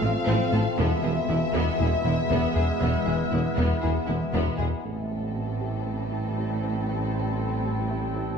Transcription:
Already playing: F3 A3 C4 F4 A4 F5
0.00 A1 A2 A3 C4 F4
0.26 A1 A2 F3 C4
0.52 A1 A2 A3 C4 A4
0.77 E1 E2 B2 E3 G#3 B3 E4 B4 E5
1.03 E1 E2 E3 B3 G#4
1.29 E1 E2 E3 B3 E4
1.53 E1 E2 E3 B3
1.79 E1 E2 B3 E4 G#4
2.05 E1 E2 E3 B3 E4
2.30 E1 E2 E3 B3
2.55 E1 E2 G#3 B3 G#4
2.80 E1 E2 E3 B3
3.06 E1 E2 E3 B3 G#4
3.30 E1 E2 E3 B3 E4
3.55 E1 E2 E3 B3
3.81 E1 E2 B3 E4 G#4
4.07 E1 E2 E3 B3 E4
4.33 E1 E2 E3 B3
4.57 E1 E2 G#3 B3 G#4
4.83 A1 A2 G3 A3 C4 E4 A4 G5
5.11 G4
5.36 C4
5.61 G4
5.87 A3
6.12 E4
6.38 G4
6.88 A3
7.15 G4
7.39 C4
7.65 G4
7.90 A3
8.16 E4

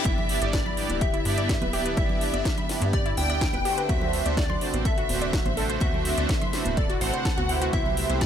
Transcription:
0.05 G1 D3 B3 E4 G4 B4 E5 B5, kick, closed hi-hat, impact, high conga
0.18 low conga
0.29 G2 B3 D4 E4 G4 D5, open hi-hat
0.41 G1 G2 B3 D4 E4 G4 D5, closed hi-hat, high conga
0.53 D5, kick, snare, closed hi-hat
0.66 B5, low conga
0.77 G2 B3 D4 E4 G4 D5, open hi-hat
0.89 D1, closed hi-hat, high conga
1.01 G4 E5, kick, closed hi-hat
1.14 E4, closed hi-hat
1.25 G2 B3 D4 E4 G4 D5, open hi-hat, high conga
1.38 D5, closed hi-hat
1.49 E4, kick, snare, closed hi-hat
1.62 D1 B4, closed hi-hat, high conga, low conga
1.73 G2 B3 D4 E4 G4 D5, open hi-hat
1.86 B4, closed hi-hat
1.97 G1 D4 E4 E5, kick, closed hi-hat, high conga
2.09 low conga
2.21 G2 B3 D4 E4 G4 D5, open hi-hat
2.33 G1 G2 B3 D4 E4 G4 D5, closed hi-hat, high conga
2.45 kick, snare, closed hi-hat
2.57 B5, closed hi-hat, low conga
2.69 G2 B3 D4 E4 G4 D5, snare, open hi-hat
2.80 G2, closed hi-hat, high conga
2.93 G4 D5, kick, closed hi-hat
3.06 E4, closed hi-hat
3.17 D2 G2 B3 D4 E4 G4 D5 G5, open hi-hat, high conga
3.30 D5, closed hi-hat
3.41 E4, kick, snare, closed hi-hat
3.53 E1 B4, closed hi-hat, high conga
3.65 D3 A3 C4 D4 F#4 G4 C5, open hi-hat
3.78 B4, closed hi-hat
3.89 D2 C3 A3 D4 F#4 E5, kick, closed hi-hat, high conga
4.01 low conga
4.13 D3 A3 C4 D4 F#4 C5, open hi-hat
4.26 D2 D3 A3 C4 D4 F#4 C5 D5, closed hi-hat, high conga
4.37 D5, kick, snare, closed hi-hat
4.50 C6, low conga
4.61 D3 A3 C4 D4 F#4 C5, open hi-hat
4.74 A1, closed hi-hat, high conga
4.85 A4 E5, kick, closed hi-hat
4.98 F#4, closed hi-hat
5.09 D1 D3 A3 C4 D4 F#4 C5, open hi-hat, high conga
5.22 D5, closed hi-hat
5.33 F#4, kick, snare, closed hi-hat
5.46 A1 C5, closed hi-hat, high conga, low conga
5.57 D3 A3 C4 D4 F#4 A4 C5, open hi-hat
5.70 C5, closed hi-hat
5.80 D2 E4 F#4 E5, kick, closed hi-hat, high conga
5.94 low conga
6.05 D3 A3 C4 D4 F#4 C5, open hi-hat
6.18 D2 D3 A3 C4 D4 F#4 C5 D5, closed hi-hat, high conga
6.29 kick, snare, closed hi-hat
6.42 C6, closed hi-hat, low conga
6.53 D3 A3 C4 D4 F#4 C5, snare, open hi-hat
6.65 D1, closed hi-hat, high conga
6.77 A4 D5, kick, closed hi-hat
6.90 F#4, closed hi-hat
7.01 A1 D3 A3 C4 D4 F#4 C5 F#5, open hi-hat, high conga
7.14 C5, closed hi-hat
7.25 A5, kick, snare, closed hi-hat
7.38 D2 F#4, closed hi-hat, high conga
7.49 C3 A3 C4 E4 G4 C5 F#5, open hi-hat
7.62 F#4, closed hi-hat
7.73 C2 E4 G4 E5, kick, closed hi-hat, high conga
7.86 low conga
7.97 C3 A3 C4 E4 G4 C5, open hi-hat
8.10 C2 C3 A3 C4 E4 G4 C5, closed hi-hat, high conga
8.21 D5, kick, snare, closed hi-hat

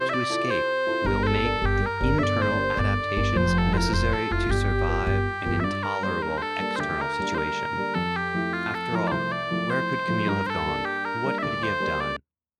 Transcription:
Already playing: C3
0.09 D5 E5
0.13 D5
0.30 E4 F4 A4
0.46 C5
0.51 C5
0.87 E4 F4 A4
1.04 G1 G3 A#4 C5
1.23 A4 C5
1.43 D4 G4 A4 A#4
1.61 G1 G4
1.66 G4
1.82 A#4
1.86 A#4
2.00 G1 D4 G4 A#4
2.19 G1 D3 D5 E5
2.23 D5
2.39 C5
2.51 D5
2.57 D4 G4 A#4
2.64 C5
2.75 G1 D5
3.17 G1 D4 G4 A#4
3.33 F1 F3 C5
3.58 A4
3.72 E4 F4 A4 A#4 C5
3.77 A#4
3.91 F1 C5
4.12 A4
4.30 F1 E4 F4 A4
4.49 G1 G3 G4
4.88 F4 G4 A#4
5.07 G1
5.45 G1 F4 G4 A#4
5.60 G2 D5 E5
5.83 A#4
6.03 G3 A#3 D4 C5
6.22 A#4
6.38 C5
6.42 A4
6.59 G3 A#3 D4
6.76 D2 C5
6.80 G4
7.01 A#4
7.19 G3 A#3 D4
7.34 A#4 C5
7.77 G3 A#3 D4
7.94 F2 A4
8.17 G4
8.34 F3 A3 E4
8.53 F4
8.75 A4
8.92 F3 A3 E4 A#4
9.07 C2 D5
9.12 C5
9.32 D5
9.50 F3 A3 E4
9.70 C5
10.07 F3 A3 E4
10.27 G2 A#4
10.46 A4 C5
10.66 G3 A#3 D4
10.85 G4
11.05 A#4
11.24 G3 A#3 D4
11.38 E5
11.43 D2 D5
11.63 C5
11.80 G3 A#3 D4
12.01 D5

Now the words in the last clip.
to escape, will make the internal adaptations necessary to survive an intolerable external situation. After all, where could Camille have gone? What could he have done?